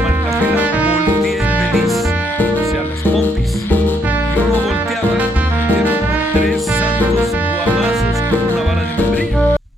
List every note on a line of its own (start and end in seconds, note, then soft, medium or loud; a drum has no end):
0.00 0.25 C4 medium
0.08 0.61 D#2 loud
0.08 long guiro medium
0.24 0.41 A#3 medium
0.40 0.55 C4 medium
0.40 0.64 D#4 medium
0.40 0.64 G4 medium
0.40 0.64 A#4 medium
0.40 high conga medium
0.40 short guiro medium
0.56 0.72 D4 loud
0.56 short guiro medium
0.72 0.87 A#1 medium
0.72 1.19 D#4 loud
0.72 long guiro medium
1.06 1.33 D#2 medium
1.06 1.30 D#4 medium
1.06 1.30 G4 medium
1.06 1.30 A#4 medium
1.06 high conga medium
1.06 short guiro medium
1.23 short guiro medium
1.39 1.93 A#1 loud
1.39 1.74 D4 loud
1.39 long guiro medium
1.73 1.87 C4 medium
1.73 1.96 D4 medium
1.73 1.96 F4 medium
1.73 1.97 A#4 medium
1.73 high conga medium
1.73 short guiro medium
1.88 2.03 A#3 medium
1.88 short guiro medium
2.04 2.19 F2 loud
2.04 2.51 D4 medium
2.04 long guiro medium
2.38 2.65 A#1 medium
2.38 2.62 D4 medium
2.38 2.62 F4 medium
2.38 2.62 A#4 medium
2.38 high conga medium
2.38 short guiro medium
2.55 2.86 D#4 medium
2.55 short guiro medium
2.71 3.24 D#2 loud
2.71 long guiro medium
3.04 3.28 D#4 medium
3.04 3.28 G4 medium
3.04 3.28 A#4 medium
3.04 high conga medium
3.04 short guiro medium
3.22 short guiro medium
3.37 3.50 A#1 medium
3.37 long guiro medium
3.54 high conga medium
3.70 3.97 D#2 medium
3.70 3.94 D#4 medium
3.70 3.94 G4 medium
3.70 3.94 A#4 medium
3.70 high conga medium
3.70 short guiro medium
3.86 short guiro medium
4.03 4.56 A#1 loud
4.03 4.34 D4 loud
4.03 long guiro medium
4.36 4.52 A#3 medium
4.36 4.59 D4 medium
4.36 4.59 F4 medium
4.36 4.60 A#4 medium
4.36 high conga medium
4.36 short guiro medium
4.52 4.70 C4 medium
4.52 short guiro medium
4.69 4.83 F2 medium
4.69 4.85 D4 medium
4.69 long guiro medium
4.85 4.93 A#3 medium
5.02 5.29 A#1 medium
5.02 5.18 A#3 medium
5.02 5.25 D4 medium
5.02 5.26 F4 medium
5.02 5.26 A#4 medium
5.02 high conga medium
5.02 short guiro medium
5.19 5.26 C4 medium
5.19 short guiro medium
5.35 5.89 D#2 loud
5.35 5.50 C4 loud
5.35 long guiro medium
5.51 5.82 A#3 medium
5.69 5.92 D#4 medium
5.69 5.92 G4 medium
5.69 5.92 A#4 medium
5.69 high conga medium
5.69 short guiro medium
5.84 6.00 D4 loud
5.84 short guiro medium
6.01 6.15 A#1 loud
6.01 6.47 D#4 loud
6.01 long guiro medium
6.34 6.61 D#2 medium
6.34 6.57 D#4 medium
6.34 6.58 G4 medium
6.34 6.58 A#4 medium
6.34 high conga medium
6.34 short guiro medium
6.52 short guiro medium
6.67 7.20 A#1 loud
6.67 6.98 D4 loud
6.67 long guiro medium
7.00 7.08 C4 medium
7.00 7.23 D4 medium
7.00 7.23 F4 medium
7.00 7.23 A#4 medium
7.00 high conga medium
7.00 short guiro medium
7.16 7.24 A#3 medium
7.16 short guiro medium
7.33 7.46 F2 loud
7.33 7.63 D4 medium
7.33 long guiro medium
7.65 7.92 A#1 medium
7.65 7.81 C4 medium
7.65 7.89 D4 medium
7.65 7.89 F4 medium
7.65 7.89 A#4 medium
7.65 high conga medium
7.65 short guiro medium
7.82 8.12 A#3 medium
7.82 short guiro medium
7.99 8.52 A#1 loud
7.99 long guiro medium
8.13 8.33 D4 medium
8.31 8.51 C4 medium
8.31 8.55 D4 medium
8.31 8.55 F4 medium
8.31 8.55 A#4 medium
8.31 high conga medium
8.31 short guiro medium
8.48 9.15 A#3 medium
8.48 short guiro medium
8.64 8.79 F2 medium
8.64 long guiro medium
8.97 9.13 G1 medium
8.97 9.21 D4 medium
8.97 9.21 F4 medium
8.97 9.21 A#4 medium
8.97 high conga medium
8.97 short guiro medium
9.14 9.29 A1 medium
9.14 short guiro medium
9.31 9.57 A#1 medium
9.31 9.57 D4 medium
9.31 long guiro medium